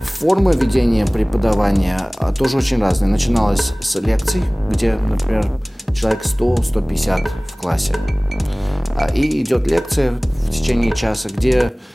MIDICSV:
0, 0, Header, 1, 3, 480
1, 0, Start_track
1, 0, Key_signature, -4, "minor"
1, 0, Tempo, 458015
1, 1122, Time_signature, 4, 2, 24, 8
1, 12249, End_track
2, 0, Start_track
2, 0, Title_t, "Detuned saw bass"
2, 0, Program_c, 0, 39
2, 402, Note_on_c, 0, 32, 83
2, 1508, Note_on_c, 0, 29, 88
2, 1524, Note_off_c, 0, 32, 0
2, 1829, Note_off_c, 0, 29, 0
2, 1841, Note_on_c, 0, 36, 85
2, 1980, Note_off_c, 0, 36, 0
2, 3043, Note_on_c, 0, 29, 100
2, 3414, Note_off_c, 0, 29, 0
2, 3431, Note_on_c, 0, 29, 90
2, 3750, Note_off_c, 0, 29, 0
2, 3762, Note_on_c, 0, 36, 88
2, 3900, Note_off_c, 0, 36, 0
2, 4243, Note_on_c, 0, 32, 87
2, 5352, Note_on_c, 0, 29, 88
2, 5368, Note_off_c, 0, 32, 0
2, 5671, Note_off_c, 0, 29, 0
2, 5685, Note_on_c, 0, 36, 86
2, 5821, Note_off_c, 0, 36, 0
2, 6788, Note_on_c, 0, 41, 91
2, 6873, Note_off_c, 0, 41, 0
2, 6883, Note_on_c, 0, 27, 95
2, 7253, Note_off_c, 0, 27, 0
2, 7271, Note_on_c, 0, 27, 90
2, 7590, Note_off_c, 0, 27, 0
2, 7605, Note_on_c, 0, 34, 86
2, 7741, Note_off_c, 0, 34, 0
2, 8086, Note_on_c, 0, 31, 83
2, 9191, Note_on_c, 0, 27, 88
2, 9207, Note_off_c, 0, 31, 0
2, 9511, Note_off_c, 0, 27, 0
2, 9524, Note_on_c, 0, 34, 87
2, 9661, Note_off_c, 0, 34, 0
2, 10722, Note_on_c, 0, 27, 96
2, 11093, Note_off_c, 0, 27, 0
2, 11110, Note_on_c, 0, 27, 92
2, 11430, Note_off_c, 0, 27, 0
2, 11442, Note_on_c, 0, 34, 88
2, 11580, Note_off_c, 0, 34, 0
2, 11922, Note_on_c, 0, 31, 84
2, 12249, Note_off_c, 0, 31, 0
2, 12249, End_track
3, 0, Start_track
3, 0, Title_t, "Drums"
3, 161, Note_on_c, 9, 42, 51
3, 265, Note_off_c, 9, 42, 0
3, 310, Note_on_c, 9, 42, 55
3, 403, Note_on_c, 9, 36, 97
3, 415, Note_off_c, 9, 42, 0
3, 507, Note_off_c, 9, 36, 0
3, 550, Note_on_c, 9, 42, 57
3, 640, Note_off_c, 9, 42, 0
3, 640, Note_on_c, 9, 37, 99
3, 640, Note_on_c, 9, 42, 55
3, 745, Note_off_c, 9, 37, 0
3, 745, Note_off_c, 9, 42, 0
3, 792, Note_on_c, 9, 36, 102
3, 897, Note_off_c, 9, 36, 0
3, 1119, Note_on_c, 9, 42, 56
3, 1122, Note_on_c, 9, 36, 109
3, 1224, Note_off_c, 9, 42, 0
3, 1227, Note_off_c, 9, 36, 0
3, 1598, Note_on_c, 9, 42, 57
3, 1703, Note_off_c, 9, 42, 0
3, 1841, Note_on_c, 9, 42, 31
3, 1842, Note_on_c, 9, 36, 60
3, 1946, Note_off_c, 9, 42, 0
3, 1947, Note_off_c, 9, 36, 0
3, 2081, Note_on_c, 9, 42, 55
3, 2185, Note_off_c, 9, 42, 0
3, 2231, Note_on_c, 9, 42, 56
3, 2322, Note_on_c, 9, 36, 105
3, 2336, Note_off_c, 9, 42, 0
3, 2427, Note_off_c, 9, 36, 0
3, 2471, Note_on_c, 9, 42, 55
3, 2562, Note_off_c, 9, 42, 0
3, 2562, Note_on_c, 9, 37, 102
3, 2562, Note_on_c, 9, 42, 56
3, 2667, Note_off_c, 9, 37, 0
3, 2667, Note_off_c, 9, 42, 0
3, 2713, Note_on_c, 9, 36, 106
3, 2818, Note_off_c, 9, 36, 0
3, 3044, Note_on_c, 9, 36, 113
3, 3044, Note_on_c, 9, 42, 51
3, 3148, Note_off_c, 9, 36, 0
3, 3149, Note_off_c, 9, 42, 0
3, 3525, Note_on_c, 9, 42, 57
3, 3630, Note_off_c, 9, 42, 0
3, 3763, Note_on_c, 9, 36, 58
3, 3763, Note_on_c, 9, 37, 102
3, 3868, Note_off_c, 9, 36, 0
3, 3868, Note_off_c, 9, 37, 0
3, 4003, Note_on_c, 9, 42, 54
3, 4108, Note_off_c, 9, 42, 0
3, 4152, Note_on_c, 9, 42, 54
3, 4244, Note_on_c, 9, 36, 101
3, 4257, Note_off_c, 9, 42, 0
3, 4349, Note_off_c, 9, 36, 0
3, 4393, Note_on_c, 9, 42, 53
3, 4483, Note_off_c, 9, 42, 0
3, 4483, Note_on_c, 9, 37, 102
3, 4483, Note_on_c, 9, 42, 55
3, 4588, Note_off_c, 9, 37, 0
3, 4588, Note_off_c, 9, 42, 0
3, 4633, Note_on_c, 9, 36, 105
3, 4738, Note_off_c, 9, 36, 0
3, 4965, Note_on_c, 9, 36, 107
3, 4965, Note_on_c, 9, 42, 51
3, 5069, Note_off_c, 9, 36, 0
3, 5070, Note_off_c, 9, 42, 0
3, 5444, Note_on_c, 9, 42, 53
3, 5549, Note_off_c, 9, 42, 0
3, 5684, Note_on_c, 9, 36, 61
3, 5686, Note_on_c, 9, 42, 29
3, 5789, Note_off_c, 9, 36, 0
3, 5791, Note_off_c, 9, 42, 0
3, 5924, Note_on_c, 9, 42, 51
3, 6029, Note_off_c, 9, 42, 0
3, 6073, Note_on_c, 9, 42, 51
3, 6164, Note_on_c, 9, 36, 104
3, 6178, Note_off_c, 9, 42, 0
3, 6268, Note_off_c, 9, 36, 0
3, 6313, Note_on_c, 9, 42, 55
3, 6404, Note_off_c, 9, 42, 0
3, 6404, Note_on_c, 9, 37, 104
3, 6404, Note_on_c, 9, 42, 54
3, 6509, Note_off_c, 9, 37, 0
3, 6509, Note_off_c, 9, 42, 0
3, 6553, Note_on_c, 9, 36, 103
3, 6658, Note_off_c, 9, 36, 0
3, 6882, Note_on_c, 9, 42, 48
3, 6884, Note_on_c, 9, 36, 110
3, 6987, Note_off_c, 9, 42, 0
3, 6989, Note_off_c, 9, 36, 0
3, 7363, Note_on_c, 9, 42, 54
3, 7468, Note_off_c, 9, 42, 0
3, 7517, Note_on_c, 9, 75, 34
3, 7603, Note_on_c, 9, 37, 100
3, 7605, Note_on_c, 9, 36, 57
3, 7622, Note_off_c, 9, 75, 0
3, 7708, Note_off_c, 9, 37, 0
3, 7710, Note_off_c, 9, 36, 0
3, 7847, Note_on_c, 9, 42, 50
3, 7952, Note_off_c, 9, 42, 0
3, 7993, Note_on_c, 9, 42, 53
3, 8085, Note_on_c, 9, 36, 101
3, 8098, Note_off_c, 9, 42, 0
3, 8190, Note_off_c, 9, 36, 0
3, 8232, Note_on_c, 9, 42, 49
3, 8322, Note_off_c, 9, 42, 0
3, 8322, Note_on_c, 9, 37, 100
3, 8322, Note_on_c, 9, 42, 52
3, 8427, Note_off_c, 9, 37, 0
3, 8427, Note_off_c, 9, 42, 0
3, 8470, Note_on_c, 9, 75, 35
3, 8474, Note_on_c, 9, 36, 98
3, 8575, Note_off_c, 9, 75, 0
3, 8579, Note_off_c, 9, 36, 0
3, 8713, Note_on_c, 9, 75, 33
3, 8802, Note_on_c, 9, 42, 51
3, 8805, Note_on_c, 9, 36, 101
3, 8818, Note_off_c, 9, 75, 0
3, 8907, Note_off_c, 9, 42, 0
3, 8909, Note_off_c, 9, 36, 0
3, 9280, Note_on_c, 9, 42, 52
3, 9385, Note_off_c, 9, 42, 0
3, 9431, Note_on_c, 9, 75, 34
3, 9522, Note_on_c, 9, 42, 28
3, 9524, Note_on_c, 9, 36, 54
3, 9535, Note_off_c, 9, 75, 0
3, 9627, Note_off_c, 9, 42, 0
3, 9628, Note_off_c, 9, 36, 0
3, 9671, Note_on_c, 9, 75, 55
3, 9759, Note_on_c, 9, 42, 47
3, 9776, Note_off_c, 9, 75, 0
3, 9863, Note_off_c, 9, 42, 0
3, 9909, Note_on_c, 9, 42, 52
3, 10003, Note_on_c, 9, 36, 93
3, 10013, Note_off_c, 9, 42, 0
3, 10108, Note_off_c, 9, 36, 0
3, 10151, Note_on_c, 9, 42, 51
3, 10244, Note_off_c, 9, 42, 0
3, 10244, Note_on_c, 9, 37, 95
3, 10244, Note_on_c, 9, 42, 50
3, 10349, Note_off_c, 9, 37, 0
3, 10349, Note_off_c, 9, 42, 0
3, 10392, Note_on_c, 9, 36, 102
3, 10496, Note_off_c, 9, 36, 0
3, 10720, Note_on_c, 9, 42, 51
3, 10721, Note_on_c, 9, 36, 100
3, 10825, Note_off_c, 9, 42, 0
3, 10826, Note_off_c, 9, 36, 0
3, 11199, Note_on_c, 9, 42, 56
3, 11304, Note_off_c, 9, 42, 0
3, 11351, Note_on_c, 9, 75, 35
3, 11439, Note_on_c, 9, 37, 93
3, 11442, Note_on_c, 9, 36, 54
3, 11455, Note_off_c, 9, 75, 0
3, 11544, Note_off_c, 9, 37, 0
3, 11547, Note_off_c, 9, 36, 0
3, 11681, Note_on_c, 9, 42, 51
3, 11786, Note_off_c, 9, 42, 0
3, 11830, Note_on_c, 9, 42, 50
3, 11923, Note_on_c, 9, 36, 92
3, 11935, Note_off_c, 9, 42, 0
3, 12028, Note_off_c, 9, 36, 0
3, 12071, Note_on_c, 9, 42, 53
3, 12160, Note_off_c, 9, 42, 0
3, 12160, Note_on_c, 9, 37, 96
3, 12160, Note_on_c, 9, 42, 51
3, 12249, Note_off_c, 9, 37, 0
3, 12249, Note_off_c, 9, 42, 0
3, 12249, End_track
0, 0, End_of_file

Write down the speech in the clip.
форма ведения преподавания а, тоже очень разная. Начиналась с лекций, где, например, человек 100-150 в классе. А, и идет лекция в течение часа, где